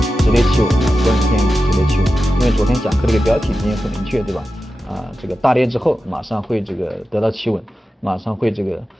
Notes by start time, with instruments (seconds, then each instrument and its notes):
Already playing: tine electric piano A3 C#4 D4 F#4, ambient pad A5 C#6 D6
0.02 closed hi-hat
0.19 detuned saw bass F#1, kick, closed hi-hat
0.36 detuned saw bass F#1, snare, closed hi-hat
0.52 detuned saw bass B1, tine electric piano A3 C#4 D4 G#4, closed hi-hat
0.68 detuned saw bass B1, tine electric piano A3 C#4 D4, kick, closed hi-hat
0.72 tine electric piano F#4
0.80 snare
0.87 kick, closed hi-hat, open hi-hat
0.97 snare
1.05 snare, closed hi-hat
1.14 snare
1.19 tine electric piano A3 C#4 D4, closed hi-hat
1.24 tine electric piano F#4
1.38 detuned saw bass A1, closed hi-hat
1.48 snare
1.55 detuned saw bass F#1, closed hi-hat
1.72 detuned saw bass D2, closed hi-hat
1.88 detuned saw bass F#1, tine electric piano A3 C#4 D4 F#4, closed hi-hat
2.05 detuned saw bass F#1, tine electric piano A3 C#4 E4, ambient pad A3 G#5 E6, kick, closed hi-hat
2.09 tine electric piano G#4
2.15 snare
2.23 closed hi-hat
2.41 snare, closed hi-hat
2.55 tine electric piano A3 C#4 E4, closed hi-hat
2.60 tine electric piano G#4
2.66 closed hi-hat
2.75 closed hi-hat
2.92 detuned saw bass C#2, kick, closed hi-hat
3.08 detuned saw bass C#2, snare, closed hi-hat
3.25 detuned saw bass F#1, tine electric piano A3 C#4 E4 A4, closed hi-hat
3.41 detuned saw bass F#1, tine electric piano A3 C#4 E4, kick, closed hi-hat
3.45 tine electric piano G#4
3.52 snare
3.60 kick, closed hi-hat, open hi-hat
3.70 snare
3.77 snare, closed hi-hat
3.85 snare
3.92 tine electric piano A3 C#4 E4, closed hi-hat
3.96 tine electric piano G#4
4.11 detuned saw bass E1, closed hi-hat
4.28 detuned saw bass C#2, snare, closed hi-hat
4.45 detuned saw bass A1, closed hi-hat
4.54 closed hi-hat
4.61 detuned saw bass B1, tine electric piano A3 C#4 E4 A4, closed hi-hat
4.77 detuned saw bass E1, tine electric piano B3 D4 F#4, ambient pad F#5 D6, kick, closed hi-hat
4.82 tine electric piano A4
4.89 snare
4.96 closed hi-hat
5.13 snare, closed hi-hat
5.28 tine electric piano B3 D4 F#4, closed hi-hat
5.32 tine electric piano A4
5.40 closed hi-hat
5.47 closed hi-hat
5.64 detuned saw bass B1, kick, closed hi-hat
5.81 detuned saw bass B1, snare, closed hi-hat
5.97 detuned saw bass E1, tine electric piano B3 D4 F#4 B4, closed hi-hat
6.13 detuned saw bass E1, tine electric piano B3 D4 F#4, kick, closed hi-hat
6.18 tine electric piano A4
6.25 snare
6.33 kick, snare, closed hi-hat
6.49 snare, closed hi-hat
6.59 snare
6.64 tine electric piano B3 D4 F#4, closed hi-hat
6.69 tine electric piano A4
6.84 snare, closed hi-hat
7.01 detuned saw bass A1, closed hi-hat
7.18 detuned saw bass D1, snare, closed hi-hat
7.34 detuned saw bass B1, tine electric piano B3 D4 F#4 B4, closed hi-hat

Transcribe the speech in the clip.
止跌企稳啊，个人偏向止跌企稳，因为昨天讲课的一个标题已经很明确，对吧？啊，这个大跌之后马上会这个得到企稳，马上会这个